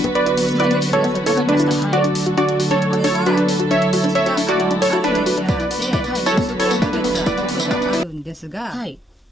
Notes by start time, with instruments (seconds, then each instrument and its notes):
Already playing: string section D3 F#3 B3 F#4 B4
0.04 synth arpeggio sound B3, closed hi-hat
0.15 supersaw synth B4 D5, closed hi-hat
0.26 synth arpeggio sound E4, closed hi-hat
0.37 synth arpeggio sound B3, open hi-hat
0.49 closed hi-hat
0.60 synth arpeggio sound E4, supersaw synth B4 D5, closed hi-hat
0.71 synth arpeggio sound B3, closed hi-hat
0.82 open hi-hat
0.93 synth arpeggio sound E4, supersaw synth A4 C#5, closed hi-hat
1.04 synth arpeggio sound B3, closed hi-hat
1.15 closed hi-hat
1.26 synth arpeggio sound E4, supersaw synth A4 C#5, open hi-hat
1.38 synth arpeggio sound B3, closed hi-hat
1.49 supersaw synth D4 B4, closed hi-hat
1.60 synth arpeggio sound E4, closed hi-hat
1.71 synth arpeggio sound B3, open hi-hat
1.82 closed hi-hat
1.93 string section A3 A4, synth arpeggio sound F#4, supersaw synth F#4 D5, closed hi-hat
2.04 synth arpeggio sound D4, closed hi-hat
2.15 open hi-hat
2.26 synth arpeggio sound F#4, closed hi-hat
2.37 synth arpeggio sound D4, supersaw synth F#4 D5, closed hi-hat
2.49 closed hi-hat
2.60 synth arpeggio sound F#4, open hi-hat
2.71 synth arpeggio sound D4, supersaw synth A4 C#5, closed hi-hat
2.82 closed hi-hat
2.93 synth arpeggio sound F#4, closed hi-hat
3.04 synth arpeggio sound D4, supersaw synth A4 C#5, open hi-hat
3.15 closed hi-hat
3.26 supersaw synth D4 B4, synth arpeggio sound F#4, closed hi-hat
3.37 synth arpeggio sound D4, closed hi-hat
3.49 open hi-hat
3.60 synth arpeggio sound F#4, closed hi-hat
3.71 synth arpeggio sound D4, string section E4, supersaw synth C#5 E5, closed hi-hat
3.82 closed hi-hat
3.93 synth arpeggio sound F#4, open hi-hat
4.04 synth arpeggio sound D4, closed hi-hat
4.15 supersaw synth C#5 E5, closed hi-hat
4.26 synth arpeggio sound F#4, closed hi-hat
4.37 synth arpeggio sound D4, open hi-hat
4.49 supersaw synth F#4 D5, closed hi-hat
4.60 synth arpeggio sound F#4, closed hi-hat
4.71 synth arpeggio sound D4, closed hi-hat
4.82 supersaw synth A4 C#5, open hi-hat
4.93 synth arpeggio sound F#4, closed hi-hat
5.04 synth arpeggio sound D4, supersaw synth D4 B4, closed hi-hat
5.15 closed hi-hat
5.26 synth arpeggio sound F#4, open hi-hat
5.37 synth arpeggio sound D4, closed hi-hat
5.49 string section D3 B3 F#4 B4, supersaw synth B4 D5, kick, closed hi-hat, tambourine, riser
5.60 synth arpeggio sound E4, closed hi-hat, tambourine
5.71 synth arpeggio sound B3, open hi-hat
5.82 closed hi-hat, tambourine
5.93 synth arpeggio sound E4, supersaw synth B4 D5, kick, closed hi-hat, tambourine
6.04 synth arpeggio sound B3, closed hi-hat, tambourine
6.15 open hi-hat
6.26 synth arpeggio sound E4, supersaw synth A4 C#5, closed hi-hat, tambourine
6.37 synth arpeggio sound B3, kick, closed hi-hat, tambourine
6.49 closed hi-hat, tambourine
6.60 synth arpeggio sound E4, supersaw synth A4 C#5, open hi-hat
6.71 synth arpeggio sound B3, closed hi-hat, tambourine
6.82 supersaw synth D4 B4, kick, closed hi-hat, tambourine
6.93 synth arpeggio sound E4, closed hi-hat, tambourine
7.04 synth arpeggio sound B3, open hi-hat
7.15 closed hi-hat, tambourine
7.26 string section E4, synth arpeggio sound E4, supersaw synth B4 D5, kick, closed hi-hat, tambourine
7.38 synth arpeggio sound B3, closed hi-hat, tambourine
7.49 open hi-hat
7.60 synth arpeggio sound E4, closed hi-hat, tambourine
7.71 synth arpeggio sound B3, supersaw synth B4 D5, kick, closed hi-hat, tambourine
7.82 closed hi-hat, tambourine
7.93 synth arpeggio sound E4, open hi-hat